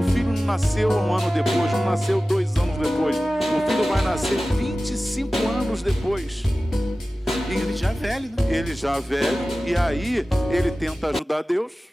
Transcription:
Already playing: tine electric piano F#3 C#4 A#4, flugelhorn C#4
0.07 analog synth bass F#2, kick, closed hi-hat
0.36 closed hi-hat
0.62 analog synth bass G#2, flugelhorn D#4, kick, closed hi-hat
0.89 tine electric piano G#3 F#4 B4, closed hi-hat
1.17 flugelhorn F4, snare, closed hi-hat
1.46 snare, closed hi-hat
1.73 tine electric piano G#3 F#4 B4, closed hi-hat
2.01 snare, closed hi-hat
2.29 closed hi-hat
2.56 analog synth bass B1, flugelhorn D#4, kick, closed hi-hat
2.84 tine electric piano C#4 D#4 B4, snare, closed hi-hat
3.12 closed hi-hat
3.40 snare
3.68 tine electric piano C#4 D#4 B4, snare
3.81 snare
3.95 analog synth bass A#1, kick, snare
4.22 flugelhorn C#4, snare
4.37 snare
4.50 analog synth bass G#1, tine electric piano G#3 D#4 B4, kick, closed hi-hat
4.78 closed hi-hat
5.05 closed hi-hat
5.33 tine electric piano G#3 D#4 C#5, snare, closed hi-hat
5.60 closed hi-hat
5.88 analog synth bass G#1, kick, snare, closed hi-hat
6.17 closed hi-hat
6.44 analog synth bass D#2, kick, closed hi-hat
6.72 analog synth bass G#1, tine electric piano G#3 D#4 B4, kick, closed hi-hat
7.00 analog synth bass G#1, closed hi-hat
7.27 snare, closed hi-hat
7.55 tine electric piano G#3 D#4 B4, snare, closed hi-hat
7.83 analog synth bass G#1, kick, closed hi-hat
8.10 closed hi-hat
8.38 analog synth bass A#1, tine electric piano A#3 F4 C#5, kick, closed hi-hat
8.66 closed hi-hat
8.94 closed hi-hat
9.21 tine electric piano A#3 F4 C#5, snare, closed hi-hat
9.49 snare, closed hi-hat
9.76 analog synth bass A#1, kick, closed hi-hat
10.04 closed hi-hat
10.31 analog synth bass A#1, tine electric piano D#4 F#4 C#5, kick, closed hi-hat
10.59 analog synth bass A#1, kick, closed hi-hat
10.87 analog synth bass A#1, closed hi-hat
11.13 tine electric piano D#4 F#4 C#5, snare, closed hi-hat

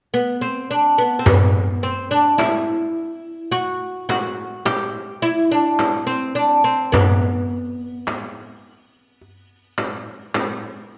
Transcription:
0.14 oud B3
0.41 oud C4
0.71 oud D4
0.98 oud B3
1.19 oud C4
1.26 oud B3, frame drum, darbuka dum
1.83 oud C4
2.11 oud D4
2.38 oud E4, darbuka tek, frame drum
3.52 oud F#4, darbuka ka
4.09 oud F#4, darbuka tek, frame drum
4.66 oud G4, darbuka tek, frame drum
5.22 oud E4
5.51 oud D4
5.79 darbuka tek, frame drum
6.07 oud C4
6.35 oud D4
6.64 oud C4
6.92 oud B3, frame drum, darbuka dum
8.07 darbuka tek, frame drum
9.21 darbuka ka
9.78 darbuka tek, frame drum
10.34 darbuka tek, frame drum

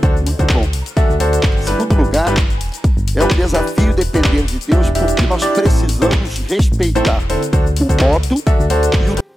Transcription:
0.03 fm bass D2, grand piano D3 D4 F#4 A4 C5, kick, closed hi-hat, shaker
0.17 shaker
0.26 open hi-hat
0.39 fm bass D2, grand piano D3 D4 F#4 A4 C5, kick, closed hi-hat, shaker
0.49 kick, clap, closed hi-hat, shaker
0.63 closed hi-hat, shaker
0.73 fm bass C2, open hi-hat
0.86 closed hi-hat, shaker
0.97 grand piano D3 D4 F#4 A4 E5, kick, closed hi-hat, shaker
1.09 fm bass D2, shaker
1.20 grand piano D3 D4 F#4 A4 C5, open hi-hat
1.33 closed hi-hat, shaker
1.43 fm bass G1, kick, clap, closed hi-hat, shaker
1.57 shaker
1.67 grand piano G3 D4 E4 G4 B4, open hi-hat
1.80 closed hi-hat, shaker
1.90 fm bass G1, grand piano G3 D4 E4 G4 B4, kick, closed hi-hat, shaker
2.04 shaker
2.14 open hi-hat
2.27 fm bass G1, grand piano G3 D4 E4 G4 B4, closed hi-hat, shaker
2.37 kick, clap, closed hi-hat, shaker
2.50 closed hi-hat, shaker
2.61 fm bass E1, open hi-hat
2.74 closed hi-hat, shaker
2.84 kick, closed hi-hat, shaker
2.97 fm bass G1, shaker
3.08 open hi-hat
3.20 grand piano G3 D4 E4 G4 B4, closed hi-hat, shaker
3.31 fm bass E1, kick, clap, closed hi-hat, shaker
3.45 shaker
3.54 grand piano E3 D4 E4 G4 B4, open hi-hat
3.67 closed hi-hat, shaker
3.78 fm bass E1, grand piano E3 D4 E4 G4 B4, kick, closed hi-hat, shaker
3.91 shaker
4.01 open hi-hat
4.14 fm bass E1, grand piano E3 D4 E4 G4 B4, kick, closed hi-hat, shaker
4.24 kick, clap, closed hi-hat, shaker
4.38 closed hi-hat, shaker
4.48 fm bass D1, open hi-hat
4.61 closed hi-hat, shaker
4.72 grand piano E3 D4 E4 G4 E5, kick, closed hi-hat, shaker
4.84 fm bass E1, shaker
4.95 grand piano E3 D4 E4 G4 E5, open hi-hat
5.08 closed hi-hat, shaker
5.18 fm bass B1, kick, clap, closed hi-hat, shaker
5.31 closed hi-hat, shaker
5.42 grand piano D4 E4 G4 D5, open hi-hat
5.55 closed hi-hat, shaker
5.65 fm bass A1, grand piano A2 C4 E4 A4 C5, kick, closed hi-hat, shaker
5.79 shaker
5.89 open hi-hat
6.02 fm bass A1, grand piano A2 C4 E4 A4 C5, closed hi-hat, shaker
6.12 kick, clap, closed hi-hat, shaker
6.25 closed hi-hat, shaker
6.36 fm bass G1, open hi-hat
6.49 closed hi-hat, shaker
6.59 kick, closed hi-hat, shaker
6.72 fm bass A1, shaker
6.83 open hi-hat
6.95 grand piano A2 C4 E4 A4 C5, closed hi-hat, shaker
7.06 fm bass E1, kick, clap, closed hi-hat, shaker
7.20 shaker
7.29 grand piano D3 C4 E4 A4 C5, open hi-hat
7.43 closed hi-hat, shaker
7.53 fm bass D2, grand piano D3 D4 F#4 A4 C5, kick, closed hi-hat, shaker
7.67 shaker
7.76 open hi-hat
7.89 fm bass D2, grand piano D3 D4 F#4 A4 C5, kick, closed hi-hat, shaker
7.99 kick, clap, closed hi-hat, shaker
8.13 closed hi-hat, shaker
8.23 fm bass C2, open hi-hat
8.36 closed hi-hat, shaker
8.47 grand piano D3 D4 F#4 A4 E5, kick, closed hi-hat, shaker
8.60 fm bass D2, shaker
8.70 grand piano D3 D4 F#4 A4 C5, open hi-hat
8.83 closed hi-hat, shaker
8.93 fm bass G1, kick, clap, closed hi-hat, shaker
9.07 shaker
9.17 grand piano G3 D4 E4 G4 B4, open hi-hat

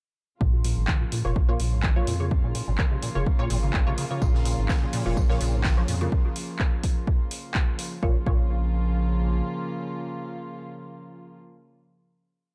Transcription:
0.41 sub bass A#1, acid bass A#2, string section C#3 F3 A#3 F4, kick
0.53 acid bass A#2
0.64 acid bass A#2, open hi-hat
0.77 sub bass G#1, acid bass G#2
0.88 acid bass D#3, kick, clap
1.01 acid bass A#2
1.12 acid bass A#2, open hi-hat
1.25 sub bass F1, acid bass A#2, synth stab A#3 F4 C#5
1.36 sub bass A#1, acid bass A#3, kick
1.49 acid bass A#2, synth stab A#3 F4 C#5
1.60 sub bass A#1, acid bass A#2, open hi-hat
1.72 acid bass G#2
1.83 acid bass D#3, kick, clap
1.96 acid bass F3, synth stab A#3 F4 C#5
2.07 sub bass F2, acid bass A#2, open hi-hat
2.20 acid bass C#3, synth stab A#3 F4 C#5
2.31 acid bass A#3, kick
2.44 sub bass A#1, acid bass A#2
2.55 acid bass A#2, open hi-hat
2.68 sub bass G#1, acid bass A#2
2.78 acid bass D#3, kick, clap
2.92 acid bass C3
3.03 acid bass A#2, open hi-hat
3.15 sub bass F1, acid bass C#3, synth stab A#3 F4 C#5
3.26 acid bass A#3, kick
3.39 acid bass A#2, synth stab A#3 F4 C#5
3.50 sub bass G#1, acid bass A#2, open hi-hat
3.63 acid bass C#3
3.73 sub bass A#1, acid bass A#2, kick, clap
3.87 sub bass A#1, acid bass C3, synth stab A#3 F4 C#5
3.98 acid bass C#3, open hi-hat
4.11 acid bass C#3, synth stab A#3 F4 C#5
4.22 sub bass A#1, acid bass A#2, kick, tambourine
4.34 acid bass A#2, snare
4.45 acid bass A#2, open hi-hat, tambourine
4.58 sub bass G#1, acid bass G#2
4.69 acid bass D#3, kick, snare, clap, tambourine
4.82 acid bass A#2
4.93 acid bass A#2, open hi-hat
5.06 sub bass F1, acid bass A#2, synth stab A#3 F4 C#5
5.17 sub bass A#1, acid bass A#3, kick, tambourine
5.30 acid bass A#2, synth stab A#3 F4 C#5, snare
5.41 sub bass A#1, acid bass A#2, open hi-hat, tambourine
5.53 acid bass G#2
5.64 acid bass D#3, kick, snare, clap, tambourine
5.77 acid bass F3, synth stab A#3 F4 C#5
5.88 sub bass F2, acid bass A#2, open hi-hat, tambourine
6.01 acid bass C#3, synth stab A#3 F4 C#5, closed hi-hat
6.12 kick
6.36 open hi-hat
6.59 kick, clap
6.83 kick, open hi-hat
7.07 kick
7.31 open hi-hat
7.54 kick, clap
7.79 open hi-hat
8.03 sub bass A#1, acid bass A#2, string section C#3 F3 A#3 F4, synth stab A#3 F4 C#5, kick
8.26 sub bass A#1, acid bass A#2, synth stab A#3 F4 C#5, kick

